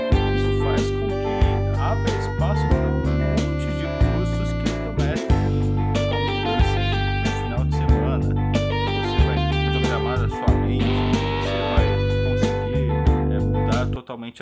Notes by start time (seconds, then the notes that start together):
Already playing: A#3 D4 E4
0.11 G1 G3 B3 D4 F4 G4 A4, kick, closed hi-hat
0.28 muted clean electric guitar stroke
0.43 muted clean electric guitar stroke, closed hi-hat
0.60 B3 F4 A4
0.75 muted clean electric guitar stroke, snare, closed hi-hat
1.08 D5, muted clean electric guitar stroke, closed hi-hat
1.25 B3 F4 A4
1.40 G1 G3 B3 F4 A4, kick, closed hi-hat
1.57 muted clean electric guitar stroke
1.73 A#4, muted clean electric guitar stroke, closed hi-hat
1.90 muted clean electric guitar stroke
2.05 G3 B3 F4 A4, snare, closed hi-hat
2.38 D2 A#4, muted clean electric guitar stroke, closed hi-hat
2.54 B3 F4 A4
2.69 D2 D3 F#3 C4 E4 F#4 C5, kick, closed hi-hat
2.88 muted clean electric guitar stroke
3.03 D2 A3 B3 D4, muted clean electric guitar stroke, closed hi-hat
3.20 F#3 C4 E4
3.36 D4, muted clean electric guitar stroke, snare, closed hi-hat
3.67 muted clean electric guitar stroke, closed hi-hat
3.84 F#3 C4 E4
4.00 A1 D3 F#3 C4 E4, kick, closed hi-hat
4.17 muted clean electric guitar stroke
4.32 muted clean electric guitar stroke, closed hi-hat
4.48 muted clean electric guitar stroke
4.64 D3 F#3 C4 E4, snare, closed hi-hat
4.97 D2 C4 E4 F#4 A4, muted clean electric guitar stroke, snare
5.13 F#3 C4 E4, snare
5.29 G1 G3 B3 D4 F4 A4, kick, crash
5.45 muted clean electric guitar stroke
5.61 muted clean electric guitar stroke, closed hi-hat
5.77 B3 F4 A4
5.93 D5, muted clean electric guitar stroke, snare, closed hi-hat
6.13 A#4
6.26 G4, muted clean electric guitar stroke, closed hi-hat
6.43 B3 F4 A4
6.58 G1 G3 B3 F4 G4 A4, kick, closed hi-hat
6.75 F4, muted clean electric guitar stroke
6.91 G4, muted clean electric guitar stroke, closed hi-hat
7.07 muted clean electric guitar stroke
7.23 G3 B3 F4 A4, snare, closed hi-hat
7.56 D2, muted clean electric guitar stroke, closed hi-hat
7.72 B3 F4 A4
7.88 D2 G3 B3 D4 F4 A4, kick, closed hi-hat
8.05 muted clean electric guitar stroke
8.20 G1, muted clean electric guitar stroke, closed hi-hat
8.36 B3 F4 A4
8.52 D5, muted clean electric guitar stroke, snare, closed hi-hat
8.72 A#4
8.85 G4, muted clean electric guitar stroke, closed hi-hat
9.02 B3 F4 A4
9.18 D2 G3 B3 F4 G4 A4, kick, closed hi-hat
9.35 F4, muted clean electric guitar stroke
9.50 G4, muted clean electric guitar stroke, closed hi-hat
9.67 muted clean electric guitar stroke
9.82 G3 B3 F4 A4, snare, closed hi-hat
10.15 G1, muted clean electric guitar stroke, closed hi-hat
10.31 B3 F4 A4
10.47 G1 G3 B3 D4 F4 G4 A4, kick, closed hi-hat
10.64 muted clean electric guitar stroke
10.80 B3 G4, muted clean electric guitar stroke, closed hi-hat
10.97 B3 F4 A4
11.12 G4 A#4, muted clean electric guitar stroke, snare, closed hi-hat
11.45 B4 D5, muted clean electric guitar stroke, closed hi-hat
11.61 B3 F4 A4
11.77 G1 G3 B3 F4 A4 B4, kick, closed hi-hat
11.94 muted clean electric guitar stroke
12.09 muted clean electric guitar stroke, closed hi-hat
12.25 muted clean electric guitar stroke
12.40 G3 B3 F4 A4, snare, closed hi-hat
12.73 D2, muted clean electric guitar stroke, closed hi-hat
12.89 B3 F4 A4
13.05 D2 G3 B3 D4 F4 A4, kick, closed hi-hat
13.22 muted clean electric guitar stroke
13.38 G1, muted clean electric guitar stroke, closed hi-hat
13.54 B3 F4 A4
13.70 muted clean electric guitar stroke, snare, closed hi-hat